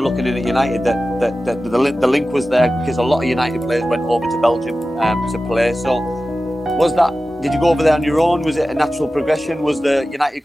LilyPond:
\new Staff \with { instrumentName = "Grand piano" } { \time 3/4 \key b \major \tempo 4 = 71 << { d''8 e''8 g''2 | fis''4. gis''8 ais''4 | b''4 gis''4 fis''4 | eis''4. dis''8 cis''4 | } \\ { b,,16 b16 d'16 b'16 d'16 b'16 b16 b'16 d'16 b'16 b16 d'16 | e,16 b16 e'16 cis''16 e'16 cis''16 b16 cis''16 e'16 cis''16 b16 e'16 | b,,16 dis'16 fis'16 b'16 fis'16 b'16 dis'16 b'16 fis'16 b'16 dis'16 fis'16 | cis,16 cis'16 dis'16 b'16 dis'16 b'16 cis'16 b'16 dis'16 b'16 cis'16 dis'16 | } >> }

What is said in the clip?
looking in at United, that that, that the, the link was there because a lot of United players went over to Belgium um, to play. So was that? Did you go over there on your own? Was it a natural progression? Was the United